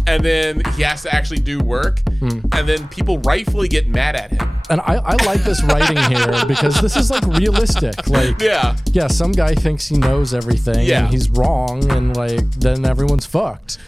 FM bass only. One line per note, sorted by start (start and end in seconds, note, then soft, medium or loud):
0.00 0.11 G1 medium
0.10 0.25 D1 loud
0.57 0.63 G1 loud
0.66 0.84 A#1 medium
1.36 1.46 G1 medium
1.74 1.81 G1 medium
1.83 1.99 G1 medium
1.97 2.13 D1 loud
2.44 2.51 G1 loud
2.54 2.72 A#1 loud
3.24 3.34 G1 medium
3.62 3.68 G1 medium
3.71 3.86 G1 medium
3.85 4.00 D1 loud
4.32 4.39 G1 loud
4.41 4.59 A#1 loud
5.12 5.22 G1 loud
5.49 5.56 G1 medium
5.58 5.74 G1 medium
5.72 5.82 D1 loud
6.99 7.09 G1 loud
7.36 7.43 G1 medium
7.46 7.61 G1 medium
7.60 7.75 D1 loud
8.07 8.14 G1 loud
8.16 8.34 A#1 loud
8.87 8.97 G1 loud
9.24 9.31 G1 medium
9.33 9.49 G1 medium
9.47 9.63 D1 loud
9.94 10.01 G1 loud
10.04 10.22 A#1 loud
10.74 10.84 G1 loud
11.11 11.18 G1 medium
11.21 11.37 G1 medium
11.35 11.50 D1 loud
11.82 11.89 G1 loud
11.91 12.09 A#1 loud
12.61 12.71 G1 loud
12.99 13.06 G1 medium
13.08 13.19 G1 medium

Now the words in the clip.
And then he has to actually do work. Hmm. And then people rightfully get mad at him. And I, I like this writing here because this is like realistic. Like, Yeah. yeah, some guy thinks he knows everything Yeah. and he's wrong, and like then everyone's fucked.